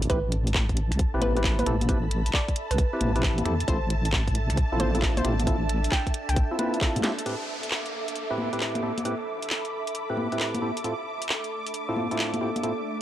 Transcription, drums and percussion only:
0.02 closed hi-hat medium
0.10 kick loud
0.10 closed hi-hat medium
0.32 closed hi-hat loud
0.47 closed hi-hat medium
0.54 kick loud
0.54 clap loud
0.69 kick medium
0.69 closed hi-hat soft
0.77 closed hi-hat loud
0.92 finger snap soft
0.92 closed hi-hat medium
0.99 kick loud
0.99 closed hi-hat medium
1.22 closed hi-hat loud
1.22 high conga medium
1.37 closed hi-hat soft
1.44 kick loud
1.44 clap loud
1.59 closed hi-hat medium
1.59 high conga medium
1.66 finger snap soft
1.66 closed hi-hat loud
1.81 closed hi-hat medium
1.81 high conga medium
1.89 kick loud
1.89 closed hi-hat medium
2.11 closed hi-hat loud
2.26 closed hi-hat medium
2.34 kick loud
2.34 clap loud
2.48 kick medium
2.48 closed hi-hat soft
2.56 closed hi-hat loud
2.71 finger snap soft
2.71 closed hi-hat medium
2.78 kick loud
2.78 closed hi-hat medium
3.01 closed hi-hat loud
3.01 high conga medium
3.16 closed hi-hat soft
3.23 kick loud
3.23 clap loud
3.38 closed hi-hat medium
3.38 high conga medium
3.46 finger snap soft
3.46 closed hi-hat loud
3.60 closed hi-hat medium
3.68 kick loud
3.68 closed hi-hat medium
3.90 closed hi-hat loud
4.05 closed hi-hat medium
4.13 kick loud
4.13 clap loud
4.28 kick medium
4.28 closed hi-hat soft
4.35 closed hi-hat loud
4.50 finger snap soft
4.50 closed hi-hat medium
4.57 kick loud
4.57 closed hi-hat medium
4.80 closed hi-hat loud
4.80 high conga medium
4.95 closed hi-hat soft
5.02 kick loud
5.02 clap loud
5.17 closed hi-hat medium
5.17 high conga medium
5.25 finger snap soft
5.25 closed hi-hat loud
5.40 closed hi-hat medium
5.40 high conga medium
5.47 kick loud
5.47 closed hi-hat medium
5.69 closed hi-hat loud
5.84 closed hi-hat medium
5.92 kick loud
5.92 clap loud
6.07 kick medium
6.07 closed hi-hat soft
6.14 closed hi-hat loud
6.29 finger snap soft
6.29 closed hi-hat medium
6.36 kick loud
6.36 closed hi-hat medium
6.59 closed hi-hat loud
6.59 high conga medium
6.74 closed hi-hat soft
6.81 kick loud
6.81 clap loud
6.96 closed hi-hat medium
6.96 high conga medium
7.04 snare medium
7.04 closed hi-hat loud
7.19 closed hi-hat medium
7.26 closed hi-hat medium
7.63 closed hi-hat medium
7.71 clap loud
7.86 closed hi-hat soft
8.08 closed hi-hat medium
8.16 closed hi-hat medium
8.38 high conga medium
8.53 closed hi-hat soft
8.60 clap loud
8.75 closed hi-hat soft
8.75 high conga medium
8.98 closed hi-hat medium
8.98 high conga medium
9.05 closed hi-hat medium
9.42 closed hi-hat medium
9.50 clap loud
9.65 closed hi-hat soft
9.87 closed hi-hat medium
9.95 closed hi-hat medium
10.17 high conga medium
10.32 closed hi-hat soft
10.40 clap loud
10.55 closed hi-hat soft
10.55 high conga medium
10.77 closed hi-hat medium
10.84 closed hi-hat medium
11.22 closed hi-hat medium
11.29 clap loud
11.44 closed hi-hat soft
11.67 closed hi-hat medium
11.74 closed hi-hat medium
11.96 high conga medium
12.11 closed hi-hat soft
12.19 clap loud
12.34 closed hi-hat soft
12.34 high conga medium
12.56 closed hi-hat medium
12.56 high conga medium
12.64 closed hi-hat medium

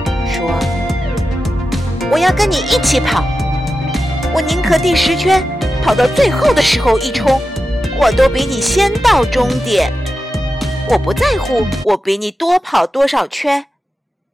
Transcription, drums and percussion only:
0.06 kick loud
0.06 closed hi-hat medium
0.34 closed hi-hat medium
0.62 snare loud
0.62 closed hi-hat medium
0.90 kick medium
0.90 closed hi-hat medium
1.17 kick loud
1.17 closed hi-hat medium
1.45 kick medium
1.45 closed hi-hat medium
1.73 snare loud
1.73 closed hi-hat medium
2.01 closed hi-hat medium
2.28 kick loud
2.28 closed hi-hat medium
2.56 closed hi-hat medium
2.84 snare loud
2.84 closed hi-hat medium
3.12 kick medium
3.12 closed hi-hat medium
3.40 kick loud
3.40 closed hi-hat medium
3.67 closed hi-hat medium
3.95 snare loud
3.95 closed hi-hat medium
4.23 closed hi-hat medium
4.51 kick loud
4.51 closed hi-hat medium
4.65 mid tom loud
4.78 closed hi-hat medium
5.06 snare loud
5.06 closed hi-hat medium
5.34 closed hi-hat medium
5.62 kick loud
5.62 snare medium
5.62 closed hi-hat medium
5.90 snare medium
5.90 closed hi-hat medium
6.03 snare medium
6.17 snare medium
6.17 closed hi-hat medium
6.45 snare loud
6.45 closed hi-hat medium
6.59 snare medium
6.73 kick loud
6.73 closed hi-hat medium
7.01 closed hi-hat medium
7.14 mid tom medium
7.28 snare loud
7.28 closed hi-hat medium
7.56 kick medium
7.56 closed hi-hat medium
7.84 kick medium
7.84 closed hi-hat medium
8.12 kick medium
8.12 closed hi-hat medium
8.39 snare loud
8.39 closed hi-hat medium
8.67 closed hi-hat medium
8.95 kick loud
8.95 closed hi-hat medium
9.23 kick loud
9.23 closed hi-hat medium
9.37 mid tom medium
9.51 snare loud
9.51 closed hi-hat medium
9.79 closed hi-hat medium
10.06 closed hi-hat medium
10.34 kick medium
10.34 closed hi-hat medium
10.62 snare loud
10.62 closed hi-hat medium
10.90 closed hi-hat medium
11.17 kick loud
11.17 closed hi-hat medium
11.45 closed hi-hat medium
11.59 mid tom medium
11.73 snare loud
11.73 closed hi-hat medium

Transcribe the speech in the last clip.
说：“我要跟你一起跑，我宁可第十圈跑到最后的时候一冲，我都比你先到终点。我不在乎我比你多跑多少圈。”